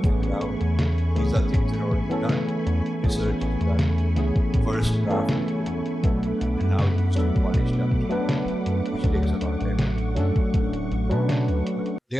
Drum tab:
HH |xxxxxxxxxx-xxxxx|xxxxxxxxxx-xxxxx|xxxxxxxxxx-xxxxx|xxxxxxxxxxxxxxxx|
SD |----o-------o---|----o-o-----o---|----o-------o---|----o-o-----o---|
BD |o------oo-o-----|o------oo-------|o------oo-o-----|o------oo-------|